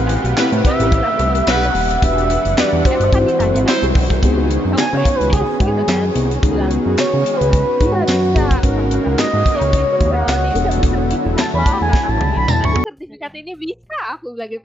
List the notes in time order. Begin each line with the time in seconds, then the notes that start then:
Already playing: A1 C3 A3 C4 E4 G4 B4
0.09 closed hi-hat
0.24 B1, closed hi-hat
0.37 A2 G3 B3 C4 E4 G4 B4, snare, clap, tambourine
0.52 A2, closed hi-hat
0.65 E5, kick, closed hi-hat
0.79 A1, closed hi-hat
0.92 kick, closed hi-hat
1.19 C2, closed hi-hat
1.35 closed hi-hat
1.47 B1 G3 B3 E4 B4 F#5, snare, clap, tambourine
1.63 closed hi-hat
1.74 D#1, open hi-hat
1.91 closed hi-hat
2.02 E1 E3 G3 D4 F#4 G4 B4 E5 F#5, kick, closed hi-hat
2.18 closed hi-hat
2.30 closed hi-hat
2.45 F#1, closed hi-hat
2.57 E2 G3 B3 D4 F#4 G4 B4 D5, snare, clap, tambourine
2.73 E2
2.85 C5, kick, closed hi-hat
3.00 G1, closed hi-hat
3.12 G#1 G#3 C4 E4 F#4 C5, kick, closed hi-hat
3.28 closed hi-hat
3.40 F#1, closed hi-hat
3.55 G#1, closed hi-hat
3.68 F#3 C4 E4 C5, snare, clap, tambourine
3.82 C2, closed hi-hat
3.95 B1, kick, open hi-hat
4.10 C2, kick, closed hi-hat
4.22 C#2 D#3 B3 C#4 D#4 F#4 G#4, kick, closed hi-hat
4.50 closed hi-hat
4.65 F#2
4.77 C#3 G#5, snare, clap, closed hi-hat, tambourine
4.93 C#3
4.97 C#5
5.05 kick, closed hi-hat
5.15 B4
5.21 C#2, closed hi-hat
5.33 G#4, kick, closed hi-hat
5.60 G#2 G#4, kick, closed hi-hat
5.88 F#2, snare, clap, closed hi-hat, tambourine
6.15 C2 B3 D#4 F#4 G#4, closed hi-hat
6.31 closed hi-hat
6.42 C#2 B3 D#4 F#4 G#4, kick, closed hi-hat
6.71 closed hi-hat
6.86 F#2
6.98 C#3 C#5, snare, clap, closed hi-hat, tambourine
7.14 C#3
7.26 closed hi-hat
7.36 B4
7.41 C#2, closed hi-hat
7.53 kick, closed hi-hat
7.80 G#2, kick, closed hi-hat
7.92 F#4
8.08 F#2, snare, clap, closed hi-hat, tambourine
8.35 G1 B3 D#4 F#4 G#4, kick, closed hi-hat
8.51 kick, closed hi-hat
8.62 G#1 C#3 G#3 A#3 C#4 D#4 F#4 A#4, kick, closed hi-hat
8.91 closed hi-hat
9.06 C#2
9.18 G#2 D#5, snare, clap, closed hi-hat, tambourine
9.33 G#2
9.46 kick, closed hi-hat
9.55 C#5
9.61 C#2, closed hi-hat
9.73 kick, closed hi-hat
10.01 D#2, kick, closed hi-hat
10.10 F#5
10.28 C#2, snare, clap, closed hi-hat, tambourine
10.55 E1 D3 F#3 A3 B3 D4 E4 F#4 A4, closed hi-hat
10.71 closed hi-hat
10.83 kick, closed hi-hat
11.11 closed hi-hat
11.26 E1
11.38 E2 A5, snare, clap, closed hi-hat, tambourine
11.54 E2 B5
11.66 kick, closed hi-hat
11.81 E2 G#5
11.93 kick, snare
12.09 A1 A5
12.20 C#2, high tom
12.36 B1 B5
12.48 E2 A5, mid tom, tambourine
12.64 D2 C#6, mid tom
12.76 B3 D4 F#4 A4, floor tom